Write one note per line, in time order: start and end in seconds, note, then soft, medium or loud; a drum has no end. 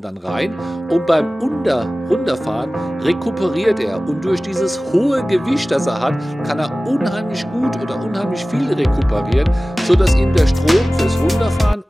0.28 0.57 F2 medium
0.58 1.50 F2 medium
0.89 2.10 C4 medium
1.19 3.62 A3 medium
1.51 1.80 F2 medium
1.81 2.72 F2 medium
2.12 3.32 C4 medium
2.40 4.86 D#3 medium
2.74 3.03 F2 medium
3.05 3.93 F2 medium
3.34 4.54 C4 medium
3.64 5.17 A3 medium
3.94 4.25 F2 medium
4.27 5.18 F2 medium
4.56 5.17 C4 loud
4.87 5.18 D#3 medium
5.17 5.48 A#1 medium
5.49 6.37 A#1 medium
5.78 6.99 F3 medium
6.09 8.52 D3 loud
6.39 6.70 A#1 medium
6.71 7.61 A#1 medium
7.00 8.22 F3 loud
7.31 9.76 A2 medium
7.63 7.91 A#1 medium
7.93 8.83 A#1 medium
8.23 9.45 F3 medium
8.53 10.07 D3 medium
8.84 9.14 A#1 medium
8.84 kick medium
9.02 kick medium
9.15 10.07 A#1 medium
9.32 kick medium
9.46 10.07 F3 medium
9.46 kick medium
9.77 10.08 A2 medium
9.77 snare loud
9.94 kick medium
10.07 11.57 F1 loud
10.07 10.36 F2 medium
10.07 11.73 D#3 medium
10.07 11.73 F3 medium
10.07 11.73 A3 medium
10.07 10.95 C4 loud
10.07 11.73 C4 medium
10.07 11.73 F4 medium
10.07 10.95 C5 medium
10.07 kick loud
10.07 closed hi-hat loud
10.07 shaker medium
10.38 11.29 F2 medium
10.38 kick medium
10.38 closed hi-hat medium
10.38 shaker medium
10.54 shaker soft
10.68 11.73 C4 medium
10.68 snare loud
10.68 clap medium
10.68 closed hi-hat medium
10.68 shaker medium
10.99 11.73 A3 loud
10.99 11.73 C4 medium
10.99 11.73 C5 medium
10.99 closed hi-hat medium
10.99 shaker medium
11.16 shaker medium
11.29 11.59 F2 medium
11.29 closed hi-hat medium
11.29 shaker medium
11.60 11.73 G1 medium
11.60 11.73 F2 medium
11.60 kick loud
11.60 closed hi-hat medium
11.60 shaker medium